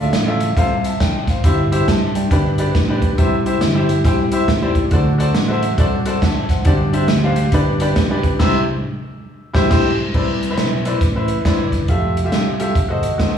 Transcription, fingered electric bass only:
0.14 0.51 A1 medium
0.57 0.94 C2 medium
1.00 1.37 G#1 loud
1.44 1.81 G1 loud
1.88 2.25 G2 medium
2.31 2.68 G1 loud
2.75 3.12 A1 medium
3.19 3.55 C2 loud
3.62 3.99 G1 medium
4.05 4.42 C2 medium
4.48 4.85 D#2 medium
4.91 5.29 D2 medium
5.36 5.73 A1 medium
5.78 6.16 C2 medium
6.22 6.59 G#1 medium
6.65 7.03 G1 loud
7.10 7.47 D2 medium
7.52 7.90 G1 loud
7.96 8.34 C#2 medium
8.40 8.59 C2 medium
9.55 9.66 C2 loud
9.71 9.90 C2 medium
10.14 10.51 C2 loud
10.58 10.95 B1 medium
11.01 11.38 A1 medium
11.45 11.82 F#1 medium
11.89 12.26 F1 medium
12.33 12.70 C2 medium
12.75 12.99 F#1 medium
13.03 13.17 G#1 medium
13.20 13.37 G#1 medium

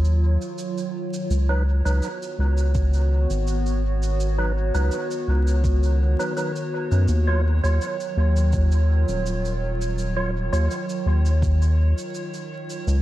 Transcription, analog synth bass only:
0.00 0.37 D#2 medium
1.30 1.82 C#2 loud
1.85 2.01 C#2 loud
2.39 3.26 C#2 medium
3.30 4.71 G#1 medium
4.74 4.90 C#2 medium
5.28 6.16 C#2 medium
6.92 7.07 F#2 medium
7.09 7.60 D#2 medium
7.64 7.79 D#2 loud
8.17 9.05 D#2 medium
9.08 10.49 D#1 medium
10.53 10.68 D#2 loud
11.06 11.94 D#2 medium
12.87 13.02 C#2 medium

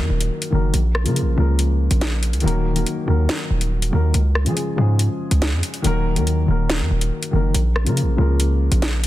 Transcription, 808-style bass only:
0.10 0.30 D#1 loud
0.52 0.73 F#1 loud
0.74 1.07 A#1 loud
1.06 1.23 C#3 loud
1.22 1.37 A#1 loud
1.38 1.89 C#2 loud
1.91 2.35 A#1 loud
2.33 2.43 C#2 loud
2.44 2.85 D#1 loud
3.08 3.28 D#2 loud
3.50 3.91 D#1 loud
3.93 4.13 D#2 loud
4.14 4.48 C#2 loud
4.46 4.56 F3 loud
4.78 5.09 G#2 loud
5.31 5.54 C#2 loud
5.53 5.63 F2 loud
5.84 6.18 D#1 loud
6.16 6.47 D#2 loud
6.48 6.82 D#1 loud
6.80 6.90 F#2 loud
6.91 7.11 D#1 loud
7.33 7.54 F#1 loud
7.54 7.88 A#1 loud
7.86 8.04 C#3 loud
8.02 8.18 A#1 loud
8.18 8.69 C#2 loud
8.72 9.07 A#1 loud

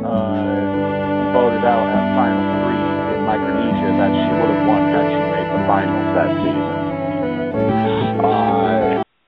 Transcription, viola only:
0.73 1.30 D4 medium
1.34 1.96 D4 medium
1.94 2.26 B3 medium
2.25 3.14 E4 medium
3.13 3.43 D4 medium
3.42 3.71 C#4 medium
3.71 4.32 B3 medium
4.31 4.63 E4 medium
4.61 5.59 D4 medium
5.57 7.22 E4 medium
7.54 7.71 C#4 soft
7.70 7.86 E4 soft
7.85 8.02 C#4 soft
8.00 8.15 E4 soft
8.15 8.34 C#4 soft
8.32 8.50 E4 soft
8.48 8.66 C#4 soft
8.65 8.81 E4 soft
8.81 8.99 C#4 soft
8.97 9.03 E4 soft

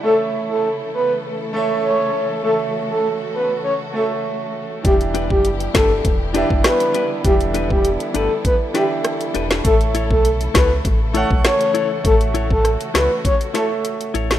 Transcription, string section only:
0.00 2.41 E4 medium
0.04 4.81 C#3 medium
0.04 4.81 E3 medium
0.04 4.81 A3 medium
0.04 4.81 A4 medium
2.45 4.82 F#4 medium
4.84 9.61 D3 medium
4.84 9.61 G3 medium
4.84 9.61 B3 medium
4.84 12.01 E4 medium
4.84 7.22 G4 medium
7.25 14.39 A4 medium
9.65 14.39 C#3 medium
9.65 14.39 E3 medium
9.65 14.39 A3 medium
12.05 14.39 F#4 medium

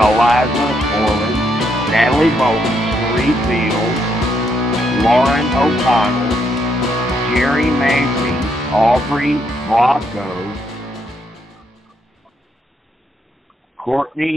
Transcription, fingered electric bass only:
0.03 0.25 D2 medium
0.30 0.51 D2 medium
0.57 1.00 D2 loud
1.08 1.30 F#2 medium
1.35 1.56 A2 medium
1.61 1.83 B1 loud
1.87 2.09 A1 medium
2.13 2.35 A1 loud
2.40 2.61 A1 medium
2.66 2.88 A1 loud
2.91 3.13 A1 loud
3.18 3.40 C#2 medium
3.44 3.66 E2 loud
3.71 3.92 A1 loud
3.96 4.18 A#1 loud
4.22 4.44 B1 loud
4.50 4.71 B1 loud
4.75 5.18 B1 loud
5.27 5.49 D#2 loud
5.53 5.75 F#2 loud
5.80 6.02 B1 loud
6.07 6.28 B1 loud
6.31 6.54 B1 medium
6.60 6.81 B1 medium
6.86 7.07 B1 loud
7.10 7.33 B1 loud
7.36 7.59 D#2 medium
7.63 7.85 F#2 loud
7.91 8.13 B1 loud
8.17 8.39 C#2 medium
8.43 8.69 D2 medium
8.70 8.95 D2 medium
8.96 9.21 D2 loud
9.24 9.49 D2 medium
9.49 9.75 D2 medium
9.76 10.01 B2 medium
10.02 10.28 G#1 loud
10.29 10.55 A1 medium
10.55 11.06 A1 medium
11.08 11.34 A1 medium
11.35 11.61 A1 medium
11.62 11.88 A2 medium
11.91 12.14 A1 medium
12.15 12.62 A1 medium

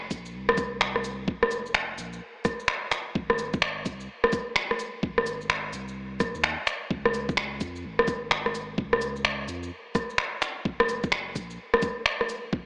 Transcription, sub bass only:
0.11 0.35 A#1 medium
0.34 1.27 C2 medium
1.28 1.97 F1 loud
1.98 2.20 A#1 medium
3.15 3.85 G#1 loud
3.86 4.08 C2 medium
5.03 5.72 G#1 medium
5.73 6.22 C2 medium
6.20 6.34 A#1 loud
6.35 6.56 D#2 medium
6.91 7.60 C#2 medium
7.61 7.86 F2 medium
7.84 8.77 G#1 medium
8.78 9.47 C#2 loud
9.48 9.70 F2 medium
10.65 11.35 F#1 loud
11.36 11.58 A#1 medium
12.53 12.66 F#1 loud

